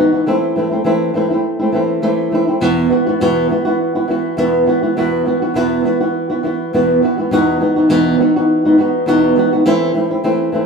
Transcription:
nylon-string guitar
Already playing: E3
0.00 B3 D#4 F#4
0.13 E3 B3 D#4 F#4
0.26 E3 A3 C4 E4
0.56 E3 A3 C4 E4
0.71 A3 C4 E4
0.84 E3 A3 C4 E4
1.14 E3 A3 C4 E4
1.30 A3 C4 E4
1.59 A3 C4 E4
1.72 E3 A3 C4 E4
2.02 E3 A3 C4 E4
2.31 E3 A3 C4 E4
2.47 A3 C4 E4
2.61 E2 B2 E3 B3 E4 F#4
2.90 E3 B3 E4 F#4
3.06 E3 B3 E4 F#4
3.21 E2 B2 E3 B3 E4 F#4
3.49 E3 B3 E4 F#4
3.65 E3 B3 E4 F#4
3.95 E3 B3 E4 F#4
4.08 E3 B3 E4 F#4
4.37 E2 B2 E3 B3 E4 F#4
4.66 E3 B3 E4 F#4
4.82 E3 B3 E4 F#4
4.97 E2 B2 E3 B3 E4 F#4
5.25 E3 B3 E4 F#4
5.42 E3 B3 E4 F#4
5.54 E2 B2 E3 B3 E4 F#4
5.84 E3 B3 E4 F#4
6.00 E3 B3 E4 F#4
6.30 E3 B3 E4 F#4
6.43 E3 B3 E4 F#4
6.73 E2 B2 E3 B3 E4 F#4
7.02 E3 B3 E4 F#4
7.18 E3 B3 E4 F#4
7.31 E2 B2 E3 B3 D#4 F#4
7.60 E3 B3 D#4 F#4
7.76 E3 B3 D#4 F#4
7.89 E2 B2 E3 B3 D#4 F#4
8.19 E3 B3 D#4 F#4
8.36 E3 B3 D#4 F#4
8.65 E3 B3 D#4 F#4
8.78 E3 B3 D#4 F#4
9.06 E2 B2 E3 B3 D#4 F#4
9.36 E3 B3 D#4 F#4
9.53 E3 B3 D#4 F#4
9.65 E3 A3 C4 E4
9.94 E3 A3 C4 E4
10.11 A3 C4 E4
10.24 E3 A3 C4 E4
10.52 E3 A3 C4 E4

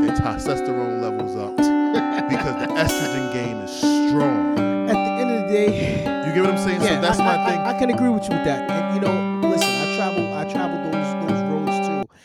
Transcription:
steel-string acoustic guitar
0.08 D2 C4
0.46 F#4
1.19 D2
1.58 D4
1.95 C4
2.33 D2 C4
2.69 E4
2.89 F#4
3.44 D2
3.83 D4
4.20 C4
4.56 A2 G3
4.94 G4
5.67 A2
6.06 C#4
6.44 G3
6.80 A2 G3
7.19 G4
7.93 A2
8.31 C#4
8.69 G3
9.05 A2 G3
9.43 E4
9.61 G4
10.17 A2
10.55 C#4
10.93 G3
11.28 A2 G3
11.67 G4

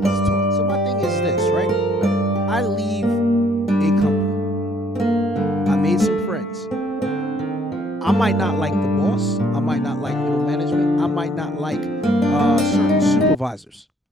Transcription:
steel-string acoustic guitar
Already playing: G3
0.02 G2 D5
0.69 G4
1.03 F3 C5
1.38 A4
1.69 A#4
2.01 G2 D5
2.35 G4
3.03 A#3
3.68 G3 D4
4.01 G2 A3
4.95 C4
5.00 A#3
5.36 D3 G3
5.66 G3
6.00 A3
6.71 C4
7.02 D3 C4
7.39 D#3
7.72 F3
8.06 G2 A#3 D4 A4
8.40 D4
8.72 G3
9.05 A2
9.39 A#2
9.72 C3
10.06 D3 D4 F4 A4
10.39 F4
10.72 F3 D4
11.06 D3
11.39 D#3
11.72 F3 C4
12.03 G2 A#3
12.22 D4
12.39 A#3
12.58 C4
12.72 G3 D4
12.89 D#4
13.02 C3 D4
13.21 D#4

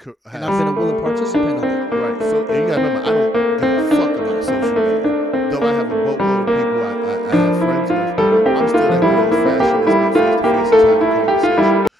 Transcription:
grand piano
0.48 G3
0.76 A3
1.06 A#3
1.34 D4
1.63 C4
1.92 A#3
2.20 A3
2.49 A3
2.77 C4
3.06 A3
3.34 A#3
3.63 C4
3.77 D#4
3.91 D4
4.19 A3
4.48 C4
4.62 A#3
4.76 A3
5.04 D4
5.33 C4
5.61 A#3
5.91 A3
6.20 G3
6.47 A#3
7.32 F3 D4
7.61 E4
7.90 F4
8.18 G3 A4
8.32 A3
8.46 C4 G4
8.60 A#3
8.74 A3 F4
8.89 F3
9.02 G3 E4
9.17 A3
9.31 A#3 E4
9.46 C4
9.60 A#3 G4
9.73 A3
9.86 G3 E4
10.15 A3 F4
10.44 A#3 G4
10.58 A#4
10.72 A3 A4
11.01 E4
11.28 G4
11.43 F4
11.58 G3 E4

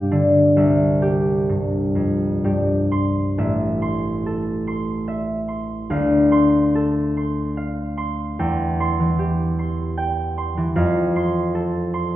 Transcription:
harp
Already playing: G2 G4 F5
0.11 D3
0.56 C2 E5
1.02 G4
1.49 G2
1.95 F2
2.44 G2 G4
2.92 C6
3.38 A1 E5
3.82 C6
4.26 A4
4.67 C6
5.08 E5
5.48 C6
5.90 D2 F5
6.32 C6
6.75 A4
7.17 C6
7.57 F5
7.97 C6
8.39 E2 G5
8.80 C6
9.00 E3
9.19 G4
9.59 C6
9.97 G5
10.38 C6
10.57 E3
10.76 F2 F5
11.16 C6
11.55 A4
11.94 C6

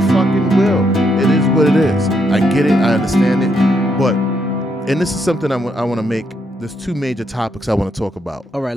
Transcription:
nylon-string guitar
0.09 C3 G3 B3 E4
0.50 G3 B3 E4
0.66 G2
0.94 G3 B3 E4
1.23 C3 G3 B3 E4
1.66 G3 B3 E4
1.82 G2
2.10 G3 B3 E4
2.40 D3 G3 C4 F4
2.68 G3 C4 F4
2.98 D3
3.13 G3 C4 F4
3.54 C3 G3
3.58 B3 E4

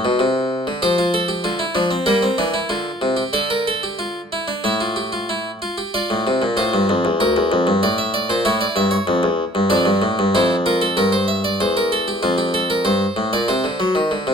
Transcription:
harpsichord
Already playing: A4
0.05 B2
0.19 C3
0.67 D3
0.82 F3 G4 C5
0.98 F4
1.14 A4
1.28 G4
1.44 D3 F4
1.59 E4
1.75 F3 D4
1.91 C4
2.06 G3 A#3 A#4
2.22 C4
2.38 E3 D4
2.54 E4
2.69 D3 F4
3.02 C3
3.17 G4
3.33 D3 A4 D5
3.50 A#4
3.67 A4
3.83 G4
3.99 F4
4.32 E4
4.48 D4
4.64 A2 E4 E5
4.81 F4
4.96 G4
5.12 F4
5.29 E4
5.62 F4
5.78 G4
5.94 F4 D5
6.10 A2
6.27 C3
6.42 A#2
6.57 A2 F4 C5
6.74 G2
6.89 F2
7.05 E2
7.20 D2 A#4
7.36 E2
7.52 F2
7.67 G2
7.83 A2 D5
7.98 E5
8.14 D5
8.30 A#2 C5
8.45 A2 E4 C#5
8.61 D5
8.76 G2 E5
8.91 C#5
9.07 F2
9.23 E2
9.55 G2
9.70 F2 D4 D5
9.85 G2
10.02 A2
10.19 G2
10.35 F2 E4 C5
10.66 F4 A#4
10.82 A4
10.97 G2 A#4
11.12 C5
11.28 E5
11.44 D5
11.60 E2 C5
11.77 A#4
11.92 A4
12.08 G4
12.23 F2 F4
12.38 G4
12.54 A4
12.70 A#4
12.85 G2 C5
13.16 A2
13.33 A#2 D5
13.48 C3 C5
13.64 D3
13.80 F#3
13.95 D#3
14.11 D3
14.27 C3

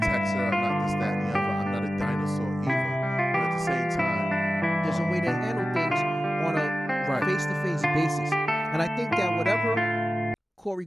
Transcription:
clean electric guitar
Already playing: D3
0.02 G2 E4
0.39 D4
0.52 F4
0.69 D3 D4
1.02 B3
1.34 G2 G4
1.66 D4
2.01 D3 D4
2.67 C3 E4
3.03 G3
3.19 F4
3.34 E3 G4
3.67 F4
3.98 G2 E4
4.31 D4
4.62 E3 E4
5.27 B2 D4
5.58 G3
5.76 E4
5.90 D3 F4
6.24 G3
6.57 D4
6.89 C4
7.21 D3 D4
7.84 D3 F4
8.32 G4
8.48 A3 A4
9.11 A2 F4
9.46 E4
9.76 A3 F4

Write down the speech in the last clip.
texter. I'm not this, that, and the other. I'm not a dinosaur either. But at the same time, There's a way um, to handle things on a face to face basis. And I think that whatever Corey